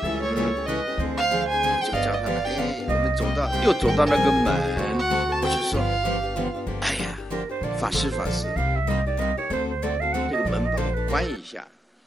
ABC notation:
X:1
M:3/4
L:1/16
Q:"Swing" 1/4=190
K:Gphr
V:1 name="Violin"
=e2 ^c2 c4 _e3 z | z2 f4 a4 g3/2 e/2 | f2 e2 f2 g2 f3 z | z4 e2 g6 |
g2 a8 z2 | z2 ^f4 =a2 g4 | f8- f2 z2 | [K:Gm] z12 |
z12 | z12 | z12 | z12 |]
V:2 name="Clarinet"
=A8 =B4 | c12 | d8- d2 z2 | e4 z4 c4 |
B8 A4 | ^F12 | F4 G4 F4 | [K:Gm] z8 B2 c2 |
d2 F2 A2 c2 d2 e2 | f2 =e2 _e2 d2 e2 ^c2 | c2 c2 d2 f2 ^f2 e2 | d2 e2 c2 =B2 _B2 A2 |]
V:3 name="Steel-string acoustic guitar"
[^C,=E,=A,^CG]2 z2 [C,E,A,CG]2 [A,CG]2 [C,E,A,CG]2 [A,CG]2 | [D,F,CDA]2 z2 [D,F,CDA]2 [CDA]2 [D,F,CDA]2 [CDA]2 | [D,F,=B,DG]2 z2 [D,F,B,DG]2 [B,DG]2 [D,F,B,DG]2 [B,DG]2 | [C,G,B,EG]2 z2 [C,G,B,EG]2 [B,EG]2 [C,G,B,EG]2 [B,EG]2 |
[E,G,CEA]2 z2 [E,G,CEA]2 [CEA]2 [E,G,CEA]2 [CEA]2 | [D,=A,C^F=A]2 z2 [D,A,CFA]2 [CFA]2 [D,A,CFA]2 [CFA]2 | [D,F,=B,DG]2 z2 [D,F,B,DG]2 [B,DG]2 [D,F,B,DG]2 [B,DG]2 | [K:Gm] [D,F,B,DG]2 z2 [D,F,B,DG]2 [B,DG]2 [D,F,B,DG]2 [B,DG]2 |
[D,F,B,DA]2 z2 [D,F,B,DA]2 [B,DA]2 [D,F,B,DA]2 [B,DA]2 | [C,G,B,EG]2 z2 [C,G,B,EG]2 [B,EG]2 [C,G,B,EG]2 [B,EG]2 | [D,A,C^FA]2 z2 [D,A,CFA]2 [CFA]2 [D,A,CFA]2 [CFA]2 | [D,F,B,DA]2 z2 [D,F,B,DA]2 [B,DA]2 [D,F,B,DA]2 [B,DA]2 |]
V:4 name="Steel-string acoustic guitar"
[^C,G,^C=E=A^c]2 z2 [C,G,CEAc]2 z2 [C,G,CEAc]2 z2 | [D,F,CDA]2 z2 [D,F,CDA]2 z2 [D,F,CDA]2 z2 | [D,F,=B,DG]2 z2 [D,F,B,DG]2 z2 [D,F,B,DG]2 z2 | [C,G,B,EG]2 z2 [C,G,B,EG]2 z2 [C,G,B,EG]2 z2 |
[E,G,CEA]2 z2 [E,G,CEA]2 z2 [E,G,CEA]2 z2 | [D,=A,C^F=A]2 z2 [D,A,CFA]2 z2 [D,A,CFA]2 z2 | [D,F,=B,DG]2 z2 [D,F,B,DG]2 z2 [D,F,B,DG]2 z2 | [K:Gm] [D,F,B,DG]2 z2 [D,F,B,DG]2 z2 [D,F,B,DG]2 z2 |
[D,F,B,DA]2 z2 [D,F,B,DA]2 z2 [D,F,B,DA]2 z2 | [C,G,B,EG]2 z2 [C,G,B,EG]2 z2 [C,G,B,EG]2 z2 | [D,A,C^FA]2 z2 [D,A,CFA]2 z2 [D,A,CFA]2 z2 | [D,F,B,DA]2 z2 [D,F,B,DA]2 z2 [D,F,B,DA]2 z2 |]
V:5 name="Upright bass" clef=bass
^C,,12 | D,,12 | G,,,12 | C,,12 |
A,,,4 B,,,4 C,,4 | D,,12 | G,,,12 | [K:Gm] G,,,12 |
B,,,4 A,,,4 B,,,4 | C,,12 | D,,12 | B,,,12 |]